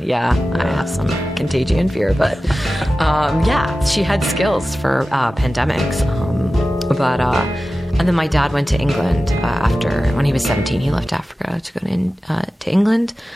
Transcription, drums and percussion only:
0.30 kick, closed hi-hat
0.69 closed hi-hat
1.07 cross-stick, closed hi-hat
1.47 closed hi-hat
1.70 kick
1.87 closed hi-hat
2.09 kick
2.25 closed hi-hat
2.47 kick
2.65 cross-stick, closed hi-hat
2.88 kick
3.03 kick, closed hi-hat
3.27 cross-stick
3.42 kick, closed hi-hat
3.66 cross-stick
3.81 kick, closed hi-hat
4.20 cross-stick, closed hi-hat
4.60 closed hi-hat
5.00 closed hi-hat
5.37 kick, closed hi-hat
5.77 cross-stick, closed hi-hat
5.99 kick, cross-stick
6.15 closed hi-hat
6.53 kick, closed hi-hat
6.93 closed hi-hat
7.31 cross-stick, closed hi-hat
7.71 closed hi-hat
7.93 kick, cross-stick
8.11 closed hi-hat
8.32 kick
8.49 closed hi-hat
8.70 kick
8.89 cross-stick, closed hi-hat
9.11 kick
9.26 kick, closed hi-hat
9.65 kick, closed hi-hat
9.89 cross-stick
10.04 kick, closed hi-hat
10.43 cross-stick, closed hi-hat
10.82 closed hi-hat

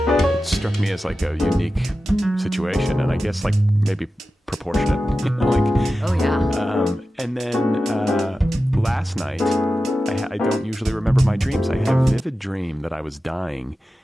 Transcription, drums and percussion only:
0.19 kick, ride
0.52 kick, hi-hat pedal, ride
0.74 ride
0.86 closed hi-hat
1.19 closed hi-hat
1.40 closed hi-hat
1.52 closed hi-hat
1.85 closed hi-hat
2.06 closed hi-hat
2.19 closed hi-hat
2.52 closed hi-hat
2.73 closed hi-hat
2.86 closed hi-hat
3.20 closed hi-hat
3.41 closed hi-hat
3.53 closed hi-hat
3.86 closed hi-hat
4.20 closed hi-hat
4.53 closed hi-hat
4.74 closed hi-hat
4.86 closed hi-hat
5.19 closed hi-hat
5.52 closed hi-hat
5.85 closed hi-hat
6.07 closed hi-hat
6.20 closed hi-hat
6.53 closed hi-hat
6.86 closed hi-hat
7.19 closed hi-hat
7.40 closed hi-hat
7.52 closed hi-hat
7.86 closed hi-hat
8.07 closed hi-hat
8.19 closed hi-hat
8.52 closed hi-hat
8.85 closed hi-hat
9.18 closed hi-hat
9.39 closed hi-hat
9.51 closed hi-hat
9.85 closed hi-hat
10.06 closed hi-hat
10.18 closed hi-hat
10.51 closed hi-hat
10.73 closed hi-hat
10.85 closed hi-hat
11.19 closed hi-hat
11.41 closed hi-hat
11.52 closed hi-hat
11.85 closed hi-hat
12.07 closed hi-hat

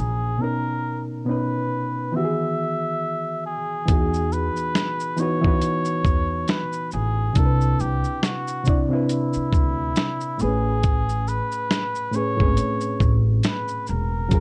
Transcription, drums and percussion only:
3.88 kick, closed hi-hat, shaker
4.14 shaker
4.32 shaker
4.56 shaker
4.75 snare, closed hi-hat, shaker
5.00 shaker
5.17 shaker
5.44 kick
5.62 closed hi-hat, shaker
5.85 shaker
6.05 kick, shaker
6.48 snare, closed hi-hat, shaker
6.73 shaker
6.91 shaker
7.35 kick, closed hi-hat, shaker
7.61 shaker
7.80 shaker
8.04 shaker
8.23 snare, closed hi-hat, shaker
8.48 shaker
8.65 kick, shaker
9.09 closed hi-hat, shaker
9.33 shaker
9.52 kick, shaker
9.96 snare, closed hi-hat, shaker
10.20 shaker
10.39 shaker
10.83 kick, closed hi-hat, shaker
11.09 shaker
11.28 shaker
11.52 shaker
11.71 snare, closed hi-hat, shaker
11.95 shaker
12.13 shaker
12.40 kick
12.57 closed hi-hat, shaker
12.81 shaker
13.00 kick, shaker
13.44 snare, closed hi-hat, shaker
13.68 shaker
13.87 shaker
14.31 kick, closed hi-hat, shaker

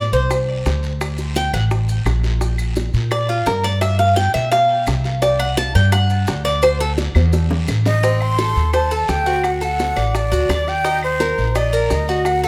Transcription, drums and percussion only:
0.13 short guiro, maracas
0.31 high bongo, long guiro, claves, maracas
0.65 high bongo, low bongo, short guiro, maracas
0.83 short guiro, maracas
1.01 high bongo, long guiro, claves, maracas
1.18 high bongo, maracas
1.35 high bongo, short guiro, maracas
1.53 high bongo, short guiro, claves, maracas
1.71 high bongo, long guiro, maracas
1.89 maracas
2.06 high bongo, low bongo, short guiro, claves, maracas
2.24 high bongo, short guiro, maracas
2.41 high bongo, long guiro, maracas
2.58 claves, maracas
2.76 high bongo, short guiro, maracas
2.94 short guiro, maracas
3.11 high bongo, long guiro, claves, maracas
3.46 high bongo, low bongo, short guiro, maracas
3.64 short guiro, maracas
3.81 high bongo, long guiro, claves, maracas
3.99 high bongo
4.16 high bongo, short guiro, maracas
4.34 high bongo, short guiro, claves, maracas
4.52 high bongo, long guiro, maracas
4.87 high bongo, low bongo, short guiro, claves, maracas
5.04 high bongo, short guiro, maracas
5.22 high bongo, long guiro, maracas
5.39 claves
5.57 high bongo, short guiro, maracas
5.75 short guiro, maracas
5.92 high bongo, long guiro, claves, maracas
6.10 maracas
6.27 high bongo, low bongo, short guiro, maracas
6.45 short guiro, maracas
6.62 high bongo, long guiro, claves, maracas
6.81 high bongo
6.98 high bongo, short guiro, maracas
7.15 high bongo, short guiro, claves, maracas
7.33 high bongo, long guiro, maracas
7.51 low bongo
7.68 low bongo, short guiro, claves, maracas
7.85 low bongo, short guiro, maracas
8.03 high bongo, long guiro, maracas
8.21 claves
8.38 high bongo, short guiro, maracas
8.56 short guiro, maracas
8.73 high bongo, long guiro, claves, maracas
8.91 maracas
9.08 high bongo, low bongo, short guiro, maracas
9.26 short guiro, maracas
9.44 high bongo, long guiro, claves, maracas
9.62 high bongo, maracas
9.79 high bongo, short guiro, maracas
9.97 high bongo, short guiro, claves, maracas
10.15 high bongo, long guiro, maracas
10.33 maracas
10.50 high bongo, low bongo, short guiro, claves, maracas
10.68 high bongo, short guiro, maracas
10.85 high bongo, long guiro, maracas
11.03 claves
11.20 high bongo, short guiro, maracas
11.38 short guiro, maracas
11.55 high bongo, long guiro, claves, maracas
11.73 maracas
11.90 high bongo, low bongo, short guiro, maracas
12.08 short guiro, maracas
12.25 high bongo, long guiro, claves, maracas
12.44 high bongo

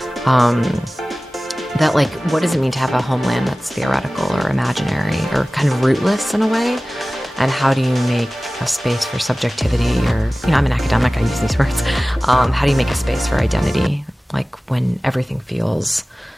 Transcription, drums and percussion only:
0.04 closed hi-hat
0.16 snare, closed hi-hat
0.28 closed hi-hat
0.39 open hi-hat
0.51 closed hi-hat
0.63 snare, closed hi-hat
0.75 closed hi-hat
0.87 open hi-hat
0.99 closed hi-hat
1.10 snare, closed hi-hat
1.22 closed hi-hat
1.34 open hi-hat
1.46 closed hi-hat
1.58 snare, closed hi-hat
1.70 closed hi-hat
1.81 open hi-hat
2.05 kick, snare, closed hi-hat
2.17 closed hi-hat
2.29 snare, open hi-hat
2.40 closed hi-hat
2.52 kick, snare, closed hi-hat
2.64 closed hi-hat
2.76 snare, open hi-hat
2.88 closed hi-hat
2.99 kick, snare, closed hi-hat
3.11 closed hi-hat
3.23 snare, open hi-hat
3.35 closed hi-hat
3.47 kick, snare, closed hi-hat
3.59 closed hi-hat
3.70 snare, open hi-hat
3.82 closed hi-hat
3.94 kick, snare, closed hi-hat
4.06 closed hi-hat
4.18 snare, open hi-hat
4.29 closed hi-hat
4.41 kick, snare, closed hi-hat
4.53 closed hi-hat
4.65 snare, open hi-hat
4.77 closed hi-hat
4.88 kick, snare, closed hi-hat
5.00 closed hi-hat
5.12 snare, open hi-hat
5.24 closed hi-hat
5.36 kick, snare, closed hi-hat
5.47 closed hi-hat
5.59 snare, open hi-hat
5.71 closed hi-hat
5.83 kick, snare, closed hi-hat
5.95 snare, closed hi-hat
6.06 snare, open hi-hat
6.18 snare, closed hi-hat
6.30 kick, snare, closed hi-hat
6.42 snare, closed hi-hat
6.54 snare, open hi-hat
6.66 snare, closed hi-hat
6.77 kick, snare, closed hi-hat
6.89 snare, closed hi-hat
7.01 snare, open hi-hat
7.13 snare, closed hi-hat
7.25 kick, snare, closed hi-hat
7.36 snare, closed hi-hat
7.48 snare, open hi-hat
7.60 snare, closed hi-hat
7.72 kick, snare, closed hi-hat
7.84 snare, closed hi-hat
7.95 snare, open hi-hat
8.07 snare, closed hi-hat
8.19 kick, snare, closed hi-hat
8.31 snare, closed hi-hat
8.43 snare, open hi-hat
8.54 snare, closed hi-hat
8.66 kick, snare, closed hi-hat
8.78 snare, closed hi-hat
8.90 snare, open hi-hat
9.02 snare, closed hi-hat
9.14 snare
9.25 snare
9.37 snare
9.49 snare
9.61 kick, closed hi-hat, crash
9.73 closed hi-hat
9.84 open hi-hat
9.96 closed hi-hat
10.08 kick, clap, closed hi-hat
10.20 closed hi-hat
10.32 open hi-hat
10.43 closed hi-hat
10.55 kick, closed hi-hat
10.67 closed hi-hat
10.79 open hi-hat
10.91 closed hi-hat
11.02 kick, clap, closed hi-hat
11.14 closed hi-hat
11.26 open hi-hat
11.38 closed hi-hat
11.50 kick, closed hi-hat
11.62 closed hi-hat
11.73 open hi-hat
11.85 closed hi-hat
11.97 kick, clap, closed hi-hat
12.09 clap, closed hi-hat
12.21 open hi-hat
12.32 closed hi-hat
12.44 kick, closed hi-hat
12.56 closed hi-hat
12.68 open hi-hat
12.80 closed hi-hat
12.91 kick, clap, closed hi-hat
13.03 closed hi-hat
13.15 open hi-hat
13.27 closed hi-hat
13.39 kick, closed hi-hat
13.51 closed hi-hat
13.62 open hi-hat
13.74 closed hi-hat

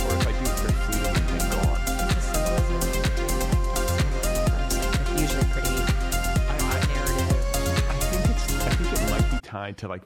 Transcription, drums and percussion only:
0.10 closed hi-hat, shaker
0.22 kick, clap, closed hi-hat, ride, shaker
0.45 open hi-hat, ride, shaker
0.57 closed hi-hat, shaker
0.69 kick, closed hi-hat, ride, shaker
0.93 open hi-hat, ride, shaker
1.04 closed hi-hat, shaker
1.16 kick, clap, closed hi-hat, ride, shaker
1.28 closed hi-hat
1.40 open hi-hat, ride, shaker
1.52 closed hi-hat, shaker
1.63 kick, closed hi-hat, ride, shaker
1.75 closed hi-hat
1.87 open hi-hat, ride, shaker
1.99 closed hi-hat, shaker
2.10 kick, clap, closed hi-hat, ride, shaker
2.34 open hi-hat, ride, shaker
2.46 closed hi-hat, shaker
2.58 kick, closed hi-hat, ride, shaker
2.81 open hi-hat, ride, shaker
2.93 closed hi-hat, shaker
3.05 kick, clap, closed hi-hat, ride, shaker
3.17 closed hi-hat
3.29 open hi-hat, ride, shaker
3.41 closed hi-hat, shaker
3.52 kick, closed hi-hat, ride, shaker
3.64 closed hi-hat
3.76 open hi-hat, ride, shaker
3.88 closed hi-hat, shaker
3.99 kick, clap, closed hi-hat, ride, shaker
4.23 open hi-hat, ride, shaker
4.35 closed hi-hat, shaker
4.47 kick, closed hi-hat, ride, shaker
4.71 open hi-hat, ride, shaker
4.82 closed hi-hat, shaker
4.94 kick, clap, closed hi-hat, ride, shaker
5.06 closed hi-hat
5.18 open hi-hat, ride, shaker
5.30 closed hi-hat, shaker
5.41 kick, closed hi-hat, ride, shaker
5.53 closed hi-hat
5.65 open hi-hat, ride, shaker
5.77 closed hi-hat, shaker
5.88 kick, clap, closed hi-hat, ride, shaker
6.01 closed hi-hat
6.12 open hi-hat, ride, shaker
6.24 closed hi-hat, shaker
6.36 kick, closed hi-hat, ride, shaker
6.59 open hi-hat, ride, shaker
6.71 clap, closed hi-hat, shaker
6.83 kick, clap, closed hi-hat, ride, shaker
6.95 closed hi-hat
7.07 open hi-hat, ride, shaker
7.19 closed hi-hat, shaker
7.30 kick, closed hi-hat, ride, shaker
7.42 closed hi-hat
7.54 open hi-hat, ride, shaker
7.66 closed hi-hat, shaker
7.77 kick, clap, closed hi-hat, ride, shaker
8.01 open hi-hat, ride, shaker
8.13 closed hi-hat, shaker
8.25 kick, closed hi-hat, ride, shaker
8.48 open hi-hat, ride, shaker
8.60 closed hi-hat, shaker
8.72 kick, clap, closed hi-hat, ride, shaker
8.84 closed hi-hat
8.96 open hi-hat, ride, shaker
9.08 closed hi-hat, shaker
9.19 kick, closed hi-hat, ride, shaker
9.31 closed hi-hat

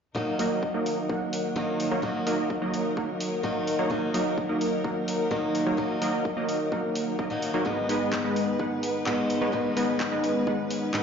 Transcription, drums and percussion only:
0.16 kick
0.39 open hi-hat
0.63 kick
0.86 open hi-hat
1.10 kick
1.33 open hi-hat
1.56 kick
1.80 open hi-hat
2.03 kick
2.27 open hi-hat
2.50 kick
2.74 open hi-hat
2.97 kick
3.21 open hi-hat
3.44 kick
3.67 open hi-hat
3.91 kick
4.14 open hi-hat
4.38 kick
4.61 open hi-hat
4.84 kick
5.08 open hi-hat
5.31 kick
5.55 open hi-hat
5.78 kick
6.02 open hi-hat
6.25 kick
6.49 open hi-hat
6.72 kick
6.95 open hi-hat
7.19 kick
7.42 open hi-hat
7.66 kick
7.89 open hi-hat
8.13 kick, clap
8.36 open hi-hat
8.60 kick
8.83 open hi-hat
9.06 kick, clap
9.30 open hi-hat
9.53 kick
9.77 open hi-hat
10.00 kick, clap
10.24 open hi-hat
10.47 kick
10.71 open hi-hat
10.94 kick, clap

